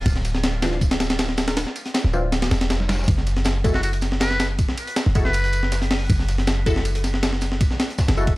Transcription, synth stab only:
0.62 0.79 E3 medium
0.62 0.79 C4 medium
0.62 0.79 D4 medium
0.62 0.79 F4 loud
2.13 2.24 E3 medium
2.13 2.24 C4 medium
2.13 2.24 D4 medium
2.13 2.24 F4 loud
3.64 3.81 G#3 medium
3.64 3.81 E4 medium
3.64 3.81 F#4 medium
3.64 3.81 A4 loud
5.15 5.26 G#3 medium
5.15 5.26 E4 medium
5.15 5.26 F#4 medium
5.15 5.26 A4 loud
6.66 6.83 G#3 medium
6.66 6.83 E4 medium
6.66 6.83 F#4 medium
6.66 6.83 A4 loud
8.17 8.28 G#3 medium
8.17 8.28 E4 medium
8.17 8.28 F#4 medium
8.17 8.28 A4 loud

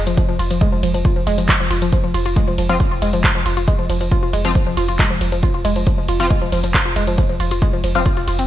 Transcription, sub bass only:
0.07 0.17 F1 medium
0.29 0.39 F1 medium
0.39 0.50 F1 loud
0.50 0.61 F1 medium
0.72 0.82 F1 medium
0.83 0.94 F1 loud
0.94 1.05 F1 medium
1.16 1.26 F1 medium
1.27 1.37 F1 loud
1.38 1.49 F1 medium
1.60 1.70 F1 medium
1.71 1.81 F1 loud
1.82 1.92 F1 medium
2.04 2.14 F1 medium
2.14 2.25 F1 loud
2.26 2.36 F1 medium
2.48 2.58 F1 medium
2.58 2.69 F1 loud
2.70 2.80 F1 medium
2.91 3.01 F1 medium
3.02 3.13 F1 loud
3.13 3.24 F1 medium
3.35 3.45 F1 medium
3.46 3.56 F1 loud
3.57 3.68 F1 medium
3.79 3.89 F1 medium
3.90 4.00 F1 loud
4.01 4.11 F1 medium
4.23 4.33 F1 medium
4.33 4.44 F1 loud
4.45 4.55 F1 medium
4.67 4.77 F1 medium
4.77 4.88 F1 loud
4.89 4.99 F1 medium
5.11 5.20 F1 medium
5.21 5.32 F1 loud
5.32 5.43 F1 medium
5.54 5.64 F1 medium
5.65 5.76 F1 loud
5.76 5.87 F1 medium
5.98 6.08 F1 medium
6.09 6.19 F1 loud
6.20 6.30 F1 medium
6.42 6.52 F1 medium
6.52 6.63 F1 loud
6.64 6.74 F1 medium
6.86 6.96 F1 medium
6.96 7.07 F1 loud
7.08 7.18 F1 medium
7.29 7.40 F1 medium
7.40 7.51 F1 loud
7.51 7.62 F1 medium
7.73 7.83 F1 medium
7.84 7.94 F1 loud
7.95 8.06 F1 medium
8.17 8.27 F1 medium
8.28 8.38 F1 loud
8.39 8.47 F1 medium

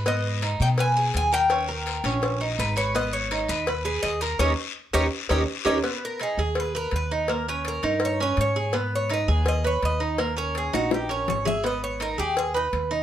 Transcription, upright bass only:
0.00 0.54 G#2 medium
0.60 1.10 B2 loud
1.15 1.99 D#2 medium
2.04 2.55 A#1 medium
2.59 3.43 G#1 loud
3.49 3.99 D#2 loud
4.03 4.37 D#2 medium
4.39 4.53 D#2 medium
4.94 5.07 D#2 loud
5.30 5.44 D#2 loud
5.65 5.79 D#2 medium
6.38 6.89 D#2 medium
6.92 7.78 D#2 medium
7.83 8.34 G2 medium
8.38 9.23 G#2 medium
9.28 9.79 D#2 loud
9.83 10.68 D#2 medium
10.73 11.24 A#1 medium
11.28 12.13 G#1 medium
12.19 12.69 D#2 medium
12.73 13.02 D#2 medium

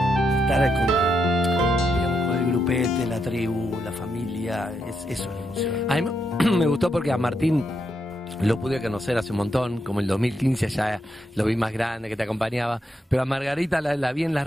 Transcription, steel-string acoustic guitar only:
0.00 0.85 G2 medium
0.00 0.85 G3 medium
0.00 1.59 C4 medium
0.18 0.89 G4 medium
0.54 0.85 E4 medium
0.89 2.99 F2 medium
1.24 5.17 F3 medium
1.60 1.78 A#3 medium
1.78 3.02 C4 soft
1.95 3.01 C3 medium
2.31 2.97 A4 medium
2.66 2.84 D4 medium
2.84 3.02 F4 soft
3.01 4.80 F2 medium
3.37 5.13 C4 soft
3.73 5.13 A4 soft
4.81 5.18 F2 soft
5.19 6.31 G2 medium
5.56 7.49 A#3 soft
5.95 7.45 A#4 soft
6.31 6.70 A#2 soft
7.08 7.49 G2 soft
7.49 12.43 F2 medium
7.58 12.52 F3 soft
7.68 12.62 C4 soft
7.78 12.72 F4 soft
7.89 12.83 A4 soft

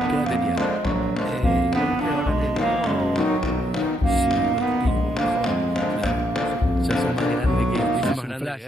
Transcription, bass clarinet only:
0.00 0.27 B3 medium
0.26 0.59 A#3 medium
0.57 0.86 G#3 medium
0.84 1.16 F#3 medium
1.17 1.42 G#3 medium
1.44 1.71 A#3 loud
1.74 2.02 B3 loud
2.01 2.30 D4 loud
2.28 2.59 G#3 loud
2.60 2.89 A#3 loud
2.87 3.19 G#3 medium
3.18 3.45 F#3 loud
3.45 3.82 F#3 medium
4.04 4.62 A#3 loud
4.60 4.89 B3 medium
4.87 5.20 G#3 medium
5.19 5.48 A#3 medium
5.46 6.06 G#3 medium
6.05 7.19 A#3 medium
7.45 7.80 F#3 loud
7.78 8.05 A#3 medium
8.04 8.12 G#3 loud
8.11 8.16 A#3 medium

